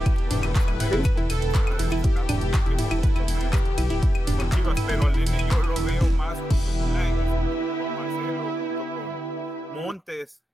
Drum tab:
CC |----------------|----------------|----------------|----x-----------|
RD |--x---x---x---x-|--x---x---x---x-|--x---x---x---x-|----------------|
HH |xxoxxxoxxxoxxxox|xxoxxxoxxxoxxxox|xxoxxxoxxxoxxxox|----------------|
CL |x--x-x--x-x--x-x|--x-x--x-x--x-x-|-x-x--x-x--x-x--|----------------|
CP |---xx-------x---|----x-------x---|---xx-------x---|----------------|
SD |----------------|----------------|----------------|o---------------|
T2 |--o---o---------|--o---o---------|--o---o---------|----------------|
BD |o---o---o---o---|o---o---o---o---|o---o---o---o---|o---o-----------|

CC |----------------|
RD |----------------|
HH |----------------|
CL |----------------|
CP |----------------|
SD |----------------|
T2 |----------------|
BD |----------------|